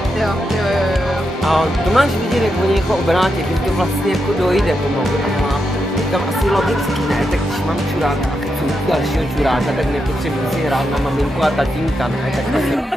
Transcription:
<<
  \new Staff \with { instrumentName = "Analog synth pad" } { \time 4/4 \key c \major \tempo 4 = 132 << { <f'' c'''>1~ | <f'' c'''>1 | <a' d'' b''>1~ | <a' d'' b''>1 |
r1 | r1 | r1 | } \\ { g''1 | g''1 | g''1~ | g''1 |
r1 | r1 | r1 | } >> }
  \new Staff \with { instrumentName = "Clean electric guitar" } { \time 4/4 \key c \major f8 aes8 g'8 aes8 f8 aes8 g'8 c'8 | f8 aes8 g'8 aes8 f8 aes8 g'8 c'8 | g8 d'8 b'8 d'8 a8 d'8 b'8 g'8 | g8 d'8 b'8 d'8 a8 d'8 b'8 g'8 |
<g a d' g' b'>4 <a d' g' b'>8 <d' g' b'>4 <d' g' b'>8 <a d' g' b'>4 | c8 e8 g8 g'8 c'8 g'8 c'8 e8 | c8 e8 g8 g'8 c'8 g'8 c'8 e8 | }
  \new Staff \with { instrumentName = "Overdriven electric guitar" } { \time 4/4 \key c \major f,4 aes8 c'8 g'8 c'8 aes8 g'8 | f,4 aes8 c'8 g'8 c'8 aes8 g'8 | g4 b8 d'8 a'8 d'8 b8 a'8 | g4 b8 d'8 a'8 d'8 b8 a'8 |
<g, d g b d' g'>4 <g b d' g'>4. <g b d' g'>8 <g b d' g'>8 <g b d' g'>8 | c8 e8 e8 g8 g'8 g8 e'8 g'8 | c8 e8 e8 g8 g'8 g8 e'8 g'8 | }
  \new Staff \with { instrumentName = "Distorted electric guitar" } { \clef bass \time 4/4 \key c \major <f, c f>4. <f, c f>4. <f, c f>4 | <f, c f>4. <f, c f>4. <f, c f>4 | <g, d g>4. <g, d g>4. <g, d g>4 | <g, d g>4. <g, d g>4. <g, d g>4 |
<g, d g>8 <g, d g>8 <g, d g>8 <g, d g>8 <g, d g>8 <g, d g>8 <g, d g>8 <g, d g>8 | <c g c'>2~ <c g c'>8 <c g c'>8 <c g c'>4 | <c g c'>2~ <c g c'>8 <c g c'>8 <c g c'>4 | }
  \new Staff \with { instrumentName = "Picked electric bass" } { \clef bass \time 4/4 \key c \major f,,4 f,,8 f,,8 f,,4 f,,8 f,8 | f,,4 f,,8 f,8 f,,8 f,,8 c,8 f,,8 | g,,4 g,,8 g,,8 g,,4 g,,8 g,8 | g,,4 g,,8 g,8 g,,8 g,,8 d,8 g,,8 |
g,,8 g,,8 g,,8 g,,8 c,8 d,8 g,,8 d,8 | c,8 c,8 c,8 c,8 c,8 a,,8 c,8 c,8 | c,8 c,8 c,8 c,8 c,8 c,8 c,4 | }
  \new DrumStaff \with { instrumentName = "Drums" } \drummode { \time 4/4 <cymc bd>8 cymc8 <cymc sn>8 cymc8 <cymc bd>8 cymc8 <cymc sn>8 cymc16 bd16 | <cymc bd>8 cymc8 <cymc sn>8 cymc8 <cymc bd>8 cymc8 <cymc sn>8 cymc16 bd16 | <cymc bd>8 cymc8 <cymc sn>8 cymc8 <cymc bd>8 cymc8 <cymc sn>8 cymc16 bd16 | <cymc bd>8 cymc8 <cymc sn>8 cymc8 <bd sn>16 sn16 sn16 sn16 sn16 sn16 sn16 sn16 |
<cymc bd>8 cymr8 <cymr sn>8 cymr8 <bd cymr>8 cymr8 <cymr sn>8 sn16 sn16 | <hho bd>8 <hho bd>8 <hho sn>8 <hho bd>8 <hho bd>8 hho8 <hho sn>8 hho8 | <hho bd>8 <hho bd>8 <hho sn>8 <hho bd>8 <hho bd>8 hho8 <hho sn>8 hho8 | }
>>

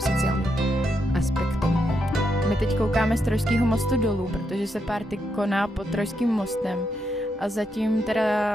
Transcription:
<<
  \new Staff \with { instrumentName = "Upright piano" } { \time 4/4 \key c \lydian \tempo 4 = 114 << { r2 r8 <b'' e'''>8 <g'' c'''>16 <fis'' b''>16 <e'' a''>16 <d'' g''>16~ | <d'' g''>16 r2. r8. | r1 | r1 | } \\ { <g' c'' e''>1 | <d' f' g' b' e'' f''>1 | r1 | r1 | } >> }
  \new Staff \with { instrumentName = "Mandolin" } { \time 4/4 \key c \lydian e''8 r16 d''16 c''8 e''16 r8. c''16 r4 r16 | b'8 d''8. r16 e''16 r8. f''16 r4 r16 | r1 | r1 | }
  \new Staff \with { instrumentName = "Steel-string acoustic guitar" } { \time 4/4 \key c \lydian <c e g c' e' c''>8 <g c' e' c''>8 <c e g c' e' c''>8 <g c' e' c''>16 <g c' e' c''>8 <g c' e' c''>16 <g c' e' c''>8 <c e g c' e' c''>8 <g c' e' c''>8 | <g d' f' b'>8 <g d' f' b'>8 <g d' f' b'>8 <g d' f' b'>16 <d' f' b'>8 <d' f' b'>16 <g d' f' b'>8 <g d' f' b'>8 <g d' f' b'>8 | <c e g c' e' c''>8 <g c' e' c''>8 <c e g c' e' c''>8. <g c' e' c''>8 <g c' e' c''>16 <g c' e' c''>8 <c e g c' e' c''>8 <b d' g' b'>16 <d' g' b'>16 | <b d' g' b'>8 <b d' g' b'>8 <b d' g' b'>8. <d' g' b'>8 <d' g' b'>16 <b d' g' b'>8 <b d' g' b'>8 <b d' g' b'>16 <d' g' b'>16 | }
  \new Staff \with { instrumentName = "Fingered electric bass" } { \clef bass \time 4/4 \key c \lydian c,8. c,8. g,,8 c,4 a,,8 fis,,8 | g,,8. g,,8. d,8 g,,2 | r1 | r1 | }
>>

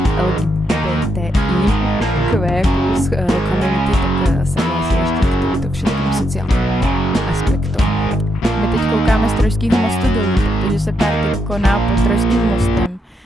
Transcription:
<<
  \new Staff \with { instrumentName = "Distorted electric guitar" } { \clef bass \time 4/4 \key aes \mixolydian \tempo 4 = 93 <aes, ees aes>8 <aes, ees>8 <ees bes ees'>8 <aes, ees>8 <des aes des'>8 <aes, ees aes>8 <bes, f bes>8 <aes, ees>8 | <ges, des ges>8 <ges, des>8 <aes, ees aes>8 <des aes des'>8 <ges, des ges>8 <ges, des>8 <e b e'>4 | <ges, des ges>8 <ges, des>8 <des aes des'>8 <ges, des>8 <ces ges ces'>8 <ges, des ges>8 <aes, ees aes>8 <ges, des>8 | <aes, ees aes>8 <aes, ees>8 <bes, f bes>8 <ees bes ees'>8 <aes, ees aes>8 <aes, ees>8 <ges des' ges'>4 |
<aes, ees aes>8 <aes, ees>8 <ees bes ees'>8 <aes, ees>8 <bes, f bes>2 | }
  \new Staff \with { instrumentName = "Overdriven electric guitar" } { \clef bass \time 4/4 \key aes \mixolydian <aes, ees aes>8 <aes, ees>8 <ees bes ees'>8 <aes, ees>8 <des aes des'>8 <aes, ees aes>8 <bes, f bes>8 <aes, ees>8 | <ges, des ges>8 <ges, des>8 <aes, ees aes>8 <des aes des'>8 <ges, des ges>8 <ges, des>8 <e b e'>4 | <ges, des ges>8 <ges, des>8 <des aes des'>8 <ges, des>8 <ces ges ces'>8 <ges, des ges>8 <aes, ees aes>8 <ges, des>8 | <aes, ees aes>8 <aes, ees>8 <bes, f bes>8 <ees bes ees'>8 <aes, ees aes>8 <aes, ees>8 <ges des' ges'>4 |
<aes, ees aes>8 <aes, ees>8 <ees bes ees'>8 <aes, ees>8 <bes, f bes>2 | }
  \new Staff \with { instrumentName = "Fingered electric bass" } { \clef bass \time 4/4 \key aes \mixolydian aes,,8 aes,,8 ees,8 aes,,8 des,8 aes,,8 bes,,8 aes,,8 | ges,,8 ges,,8 aes,,8 des,8 ges,,8 ges,,8 e,4 | ges,,8 ges,,8 des,8 ges,,8 ces,8 ges,,8 aes,,8 ges,,8 | aes,,8 aes,,8 bes,,8 ees,8 aes,,8 aes,,8 ges,4 |
aes,,8 aes,,8 ees,8 aes,,8 bes,,2 | }
  \new DrumStaff \with { instrumentName = "Drums" } \drummode { \time 4/4 <hh bd>8 hh8 <hh sn>16 sn16 hh8 <hh bd>8 <hh bd>8 sn16 tommh16 toml16 tomfh16 | <hh bd>8 hh8 <hh sn>8 hh8 <hh bd>8 <hh bd>8 <hh sn>8 <hh bd>8 | <hh bd>8 hh8 <hh sn>16 sn16 hh8 <hh bd>8 <hh bd>8 <hh sn>8 <hh bd>16 sn16 | <hh bd>8 hh8 <hh sn>8 hh8 <hh bd>8 <hh bd>8 <hh sn>8 <hh bd>16 sn16 |
<hh bd>8 hh8 <hh sn>8 hh16 sn16 <hh bd>8 <hh bd>8 sn8 toml16 tomfh16 | }
>>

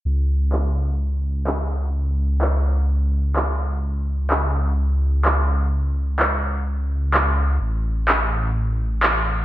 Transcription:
<<
  \new Staff \with { instrumentName = "Detuned saw bass" } { \clef bass \time 4/4 \key a \lydian \tempo 4 = 127 cis,1~ | cis,1~ | cis,1~ | cis,1 |
a,,1 | }
  \new DrumStaff \with { instrumentName = "Drums" } \drummode { \time 4/4 r4 hc4 r4 hc4 | r4 hc4 r4 hc4 | r4 hc4 r4 hc4 | r4 hc4 r4 hc4 |
r4 hc4 r4 hc4 | }
>>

